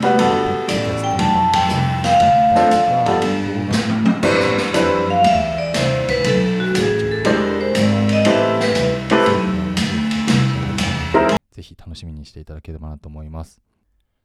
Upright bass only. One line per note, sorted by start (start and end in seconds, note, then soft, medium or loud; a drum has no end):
0.00 0.17 F1 medium
0.18 0.50 G1 medium
0.52 muted upright bass stroke soft
0.68 1.18 A1 medium
1.19 1.68 B1 medium
1.69 2.18 C2 medium
2.20 2.69 D2 medium
2.71 3.20 F2 medium
3.21 3.70 G2 medium
3.71 4.03 A2 medium
4.07 muted upright bass stroke soft
4.23 4.71 G2 medium
4.73 5.22 F2 medium
5.24 5.73 E2 medium
5.74 6.23 C2 medium
6.24 6.73 B1 medium
6.74 7.23 A1 medium
7.25 7.74 E1 medium
7.75 8.24 G#1 medium
8.25 8.75 A1 medium
8.76 9.25 C2 medium
9.26 9.75 B1 medium
9.77 10.26 D2 medium
10.27 10.77 C2 medium
10.78 11.27 E2 medium
11.29 11.37 G#2 medium